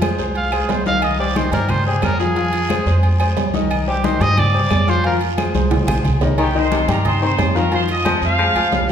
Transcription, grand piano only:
0.02 0.15 G#3 medium
0.02 0.16 G#4 medium
0.02 0.16 C5 medium
0.19 0.46 G#3 medium
0.19 0.46 G#4 medium
0.19 0.46 C5 medium
0.52 0.80 G#3 medium
0.52 0.80 G#4 medium
0.52 0.80 C5 medium
0.86 1.13 D#3 medium
0.86 1.13 D#4 medium
0.86 1.14 D#5 medium
1.19 1.33 G3 medium
1.19 1.33 G4 medium
1.19 1.33 C5 medium
1.36 1.50 D#3 medium
1.36 1.50 D#4 medium
1.36 1.50 D#5 medium
1.53 1.80 G3 medium
1.53 1.80 G4 medium
1.53 1.80 C5 medium
1.87 2.14 G3 medium
1.87 2.14 G4 medium
1.87 2.14 C5 medium
2.20 2.33 F3 medium
2.20 2.34 F4 medium
2.20 2.34 F5 medium
2.36 2.64 F3 medium
2.36 2.64 F4 medium
2.36 2.64 F5 medium
2.70 2.84 G#3 medium
2.70 2.84 G#4 medium
2.70 2.84 C5 medium
2.87 3.14 G#3 medium
2.87 3.14 G#4 medium
2.87 3.14 C5 medium
3.20 3.48 G#3 medium
3.20 3.48 G#4 medium
3.20 3.48 C5 medium
3.54 3.81 D#3 medium
3.54 3.81 D#4 loud
3.54 3.82 D#5 medium
3.87 4.01 G3 medium
3.87 4.01 G4 medium
3.87 4.01 C5 medium
4.04 4.17 D#3 medium
4.04 4.18 D#4 medium
4.04 4.18 D#5 medium
4.21 4.48 G3 medium
4.21 4.48 G4 medium
4.21 4.49 C5 medium
4.54 4.82 G3 medium
4.54 4.82 G4 medium
4.54 4.82 C5 medium
4.87 5.01 F3 medium
4.87 5.01 F4 loud
4.87 5.02 F5 loud
5.04 5.32 F3 medium
5.04 5.32 F4 medium
5.04 5.32 F5 medium
5.38 5.52 G#3 medium
5.38 5.52 G#4 medium
5.38 5.52 C5 medium
5.55 5.82 G#3 medium
5.55 5.82 G#4 medium
5.55 5.82 C5 medium
5.88 6.16 G#3 medium
5.88 6.16 G#4 medium
5.88 6.16 C5 medium
6.22 6.36 D#3 medium
6.22 6.36 D#4 medium
6.22 6.36 D#5 medium
6.55 6.82 D#3 medium
6.55 6.83 D#4 loud
6.55 6.83 D#5 medium
6.88 7.02 G3 medium
6.88 7.02 G4 medium
6.88 7.02 G5 medium
7.05 7.19 D#4 medium
7.05 7.19 D#5 medium
7.05 7.19 D#6 medium
7.22 7.49 C4 medium
7.22 7.50 C5 medium
7.22 7.50 C6 medium
7.55 7.69 F3 medium
7.55 7.69 F4 medium
7.55 7.69 F5 medium
7.72 7.99 F3 medium
7.72 8.00 F4 medium
7.72 8.00 F5 loud
8.06 8.33 C4 medium
8.06 8.33 C5 medium
8.06 8.34 C6 medium
8.39 8.53 G#3 medium
8.39 8.53 G#4 medium
8.39 8.53 G#5 medium
8.55 8.83 F4 medium
8.55 8.83 F5 medium
8.55 8.83 F6 medium

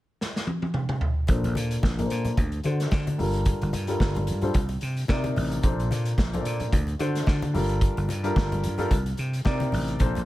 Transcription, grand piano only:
1.28 1.76 A#2 medium
1.28 1.76 A#3 medium
1.28 1.76 D4 medium
1.28 1.76 A4 medium
1.28 1.76 C5 medium
1.98 2.37 A#2 medium
1.98 2.37 A#3 medium
1.98 2.37 D4 medium
1.98 2.38 A4 medium
1.98 2.05 A#4 medium
2.06 2.41 C5 medium
2.64 3.02 D3 medium
2.64 3.03 D4 medium
2.64 3.03 F#4 medium
2.64 3.03 A4 medium
2.64 3.03 C5 medium
3.18 3.73 G3 medium
3.18 3.73 D4 medium
3.18 3.73 F4 medium
3.18 3.73 A4 medium
3.18 3.74 A#4 medium
3.88 4.24 G3 medium
3.88 4.24 D4 medium
3.88 4.24 F4 medium
3.88 4.24 A4 medium
3.88 4.25 A#4 medium
4.42 4.54 G3 medium
4.42 4.54 D4 medium
4.42 4.55 F4 medium
4.42 4.55 A4 medium
4.42 4.55 C5 medium
5.08 5.47 C3 loud
5.08 5.47 C4 medium
5.08 5.48 D#4 medium
5.08 5.48 A#4 medium
5.08 5.48 D5 loud
5.63 6.11 A#2 medium
5.63 6.11 A#3 medium
5.63 6.11 D4 medium
5.63 6.11 A4 medium
5.63 6.12 C5 medium
6.33 6.72 A#2 medium
6.33 6.72 A#3 medium
6.33 6.73 D4 medium
6.33 6.73 A4 medium
6.33 6.40 C5 medium
6.41 6.76 D5 medium
6.99 7.38 D3 medium
6.99 7.38 D4 medium
6.99 7.38 F#4 medium
6.99 7.38 A4 medium
6.99 7.39 C5 medium
7.54 8.09 G3 medium
7.54 8.09 D4 medium
7.54 8.09 F4 medium
7.54 8.09 A4 medium
7.54 8.09 A#4 medium
8.23 8.60 G3 medium
8.23 8.60 D4 medium
8.23 8.60 F4 medium
8.23 8.61 A4 medium
8.23 8.61 A#4 medium
8.78 8.90 G3 medium
8.78 8.91 D4 medium
8.78 8.91 F4 medium
8.78 8.91 A4 medium
8.78 8.91 A#4 medium
9.45 9.84 C3 medium
9.45 9.84 C4 medium
9.45 9.84 D#4 medium
9.45 9.84 A#4 medium
9.45 9.85 D5 loud
9.99 10.25 A#2 medium
9.99 10.25 A#3 medium
9.99 10.25 D4 medium
9.99 10.25 A4 medium
9.99 10.25 C5 medium

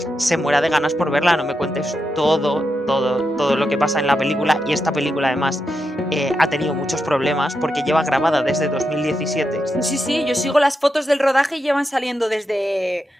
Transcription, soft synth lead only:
0.00 1.02 B4 loud
1.00 1.62 D#5 loud
1.63 1.95 D#5 loud
1.93 2.26 A#4 medium
2.25 3.49 B4 loud
3.50 4.08 C#5 loud
4.12 4.44 E5 loud
4.43 4.74 B4 loud
7.24 8.14 F#5 loud
8.19 9.45 D#5 loud
9.44 9.76 C#5 medium
9.75 10.54 D#5 loud

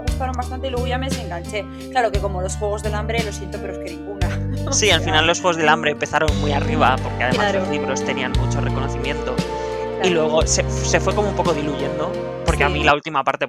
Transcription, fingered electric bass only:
0.08 0.73 D#2 medium
0.77 2.11 D#2 medium
2.15 2.80 D2 medium
2.85 4.18 D2 medium
4.22 4.87 G1 medium
4.91 5.24 G1 medium
6.28 8.31 G1 medium
8.35 10.37 A#1 loud
10.41 12.44 C2 loud
12.48 12.90 D2 loud

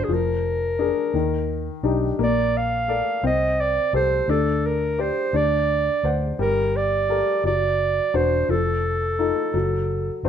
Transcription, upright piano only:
0.00 0.11 F#3 medium
0.00 0.11 D4 soft
0.00 0.11 F#4 soft
0.00 0.11 C5 soft
0.09 1.11 F3 medium
0.79 1.13 D4 soft
0.79 1.13 G#4 soft
0.79 1.13 A#4 soft
1.14 2.16 D#3 medium
1.83 2.17 D4 soft
1.83 2.18 D#4 soft
1.83 2.18 G4 soft
2.19 3.20 A#3 medium
2.88 3.22 A4 soft
2.88 3.23 A#4 soft
2.88 3.23 D5 soft
3.24 4.25 C4 medium
3.94 4.27 G4 soft
3.94 4.28 A4 soft
3.94 4.28 C5 soft
4.29 5.31 D4 medium
4.98 5.32 G4 soft
4.98 5.33 C5 soft
4.98 5.33 D5 soft
5.34 6.36 D4 medium
6.04 6.38 C5 soft
6.04 6.38 D5 soft
6.04 6.39 F#5 soft
6.39 7.41 G3 medium
7.09 7.43 G4 soft
7.09 7.43 A4 soft
7.09 7.43 A#4 soft
7.45 8.47 F#3 medium
8.14 8.48 D4 soft
8.14 8.48 F#4 soft
8.14 8.48 C5 soft
8.49 9.51 F3 medium
9.19 9.53 D#4 soft
9.19 9.53 F4 soft
9.19 9.53 A4 medium
9.54 10.29 F#3 medium
10.24 10.29 D4 soft
10.24 10.29 F#4 soft
10.24 10.29 C5 medium

